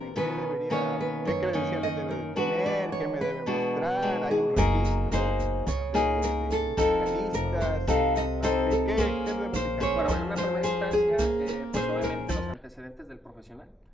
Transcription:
0.00 0.13 C3 soft
0.00 0.17 A#4 medium
0.16 1.23 B2 soft
0.16 0.51 D#3 medium
0.16 0.51 C#4 medium
0.16 0.72 B4 medium
0.70 1.49 D#3 soft
0.70 1.49 A#3 soft
0.70 1.49 C#4 medium
0.70 1.00 C#5 medium
1.01 1.27 B4 medium
1.25 2.33 F#2 medium
1.25 1.83 C#5 medium
1.53 2.32 D#3 medium
1.53 2.32 A#3 medium
1.53 2.32 C#4 medium
1.83 2.08 D#5 medium
2.11 2.38 A#4 medium
2.36 3.43 E3 soft
2.36 3.42 G#3 medium
2.36 3.42 D4 medium
2.36 3.42 F#4 medium
2.36 2.63 B4 medium
2.66 2.92 D5 medium
2.92 3.20 C#5 medium
3.21 4.26 B4 medium
3.46 4.54 B2 medium
3.46 3.82 G#3 soft
3.46 3.82 D4 medium
3.46 3.82 F#4 medium
4.02 4.55 G#3 medium
4.02 4.55 D4 medium
4.02 4.55 F#4 medium
4.31 4.58 G#4 medium
4.57 5.08 F#1 loud
4.57 5.65 F#3 medium
4.57 5.08 A#3 medium
4.57 5.08 D#4 medium
4.57 5.08 G#4 medium
4.57 5.09 A#4 medium
4.57 kick medium
4.57 snare soft
4.57 shaker medium
4.84 snare soft
4.84 shaker soft
5.12 5.63 F#1 medium
5.12 5.67 A#3 soft
5.12 5.67 D#4 soft
5.12 5.67 G#4 medium
5.12 5.64 C5 medium
5.12 cross-stick medium
5.12 snare soft
5.12 shaker medium
5.39 kick soft
5.39 snare soft
5.39 shaker soft
5.67 6.78 C#2 medium
5.67 6.74 C#3 medium
5.67 6.24 C#5 medium
5.67 kick medium
5.67 snare soft
5.67 shaker medium
5.94 6.73 A#3 medium
5.94 6.73 D#4 medium
5.94 6.73 G#4 medium
5.94 cross-stick medium
5.94 snare soft
5.94 shaker soft
6.22 6.52 A#4 medium
6.22 snare soft
6.22 shaker medium
6.50 7.34 A4 medium
6.50 kick soft
6.50 snare soft
6.50 shaker soft
6.77 7.29 F1 loud
6.77 7.85 F3 medium
6.77 7.83 C4 medium
6.77 7.83 D#4 medium
6.77 7.84 A4 medium
6.77 kick medium
6.77 cross-stick medium
6.77 snare soft
6.77 shaker medium
7.06 snare soft
7.06 shaker soft
7.33 7.84 F1 medium
7.33 7.61 A#4 medium
7.33 snare soft
7.33 shaker medium
7.60 7.87 C5 medium
7.60 kick soft
7.60 snare soft
7.60 shaker soft
7.87 8.98 C2 medium
7.87 8.95 C3 medium
7.87 8.23 C4 medium
7.87 8.23 D#4 medium
7.87 8.24 A4 medium
7.87 8.17 F5 medium
7.87 kick medium
7.87 cross-stick medium
7.87 snare soft
7.87 shaker medium
8.16 8.44 D#5 medium
8.16 snare soft
8.16 shaker soft
8.43 8.96 C4 medium
8.43 8.96 D#4 medium
8.43 8.96 A4 medium
8.43 8.72 C5 medium
8.43 cross-stick medium
8.43 snare soft
8.43 shaker medium
8.71 9.00 A4 medium
8.71 kick soft
8.71 snare soft
8.71 shaker soft
8.97 9.50 A#1 loud
8.97 10.05 A#3 medium
8.97 9.76 C#4 medium
8.97 9.76 G#4 medium
8.97 9.56 A#4 medium
8.97 9.77 C5 medium
8.97 kick medium
8.97 snare soft
8.97 shaker medium
9.26 snare soft
9.26 shaker soft
9.53 10.05 A#1 medium
9.53 9.82 C5 medium
9.53 cross-stick medium
9.53 snare soft
9.53 shaker medium
9.80 10.59 C#4 medium
9.80 10.59 G#4 medium
9.80 10.59 C5 medium
9.80 10.10 C#5 medium
9.80 kick soft
9.80 snare soft
9.80 shaker soft
10.08 11.19 F2 medium
10.08 11.16 F3 medium
10.08 10.38 A#4 medium
10.08 kick medium
10.08 snare soft
10.08 shaker medium
10.36 10.94 C5 medium
10.36 cross-stick medium
10.36 snare soft
10.36 shaker soft
10.63 11.70 C#4 medium
10.63 11.70 G#4 medium
10.63 11.70 C5 medium
10.63 snare soft
10.63 shaker medium
10.91 11.48 G#4 medium
10.91 kick soft
10.91 snare soft
10.91 shaker soft
11.19 11.70 A#1 medium
11.19 12.27 A#3 medium
11.19 kick medium
11.19 cross-stick medium
11.19 snare soft
11.19 shaker medium
11.46 11.76 A#4 medium
11.46 snare soft
11.46 shaker soft
11.73 12.25 A#1 medium
11.73 12.29 C#4 soft
11.73 12.29 G#4 medium
11.73 12.29 C5 soft
11.73 12.04 C5 medium
11.73 snare soft
11.73 shaker medium
12.01 12.54 A#4 medium
12.01 kick soft
12.01 snare soft
12.01 shaker soft
12.29 12.54 F2 medium
12.29 12.54 F3 medium
12.29 kick medium
12.29 cross-stick medium
12.29 snare soft
12.29 shaker medium

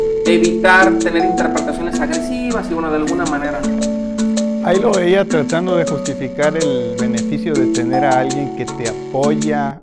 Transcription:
0.00 0.45 A4 medium
0.26 0.63 A3 medium
0.26 maracas medium
0.44 maracas medium
0.82 1.19 E4 medium
0.82 maracas medium
1.01 maracas medium
1.20 1.57 F#5 medium
1.38 1.75 B3 medium
1.38 maracas medium
1.57 2.12 E5 medium
1.57 maracas medium
1.93 2.31 B3 medium
1.93 maracas medium
2.13 2.69 E5 medium
2.13 maracas medium
2.51 2.88 F#3 medium
2.51 maracas medium
3.07 3.44 C#4 medium
3.07 maracas medium
3.26 maracas medium
3.45 3.80 D5 medium
3.63 4.00 A3 medium
3.63 maracas medium
3.81 4.36 D5 medium
3.81 maracas medium
4.18 4.56 A3 medium
4.18 maracas medium
4.37 4.93 D5 medium
4.37 maracas medium
4.74 5.12 E3 medium
4.74 maracas medium
4.93 maracas medium
5.30 5.68 B3 medium
5.30 maracas medium
5.49 maracas medium
5.69 6.06 C#5 medium
5.87 6.25 F#3 medium
5.87 maracas medium
6.05 maracas medium
6.43 6.81 F#3 medium
6.43 maracas medium
6.61 7.18 B4 medium
6.61 maracas medium
6.98 7.37 A3 medium
6.98 maracas medium
7.17 maracas medium
7.55 7.93 E4 medium
7.55 maracas medium
7.75 maracas medium
7.93 8.30 F#5 medium
8.11 8.49 C#3 medium
8.11 maracas medium
8.30 8.85 F#4 medium
8.30 maracas medium
8.68 9.05 C#3 medium
8.68 maracas medium
8.86 9.42 F#4 medium
8.86 maracas medium
9.23 9.61 A3 medium
9.23 maracas medium
9.41 maracas medium

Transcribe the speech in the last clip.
evitar tener interpretaciones agresivas y bueno, de alguna manera. Ahí lo veía tratando de justificar el beneficio de tener a alguien que te apoya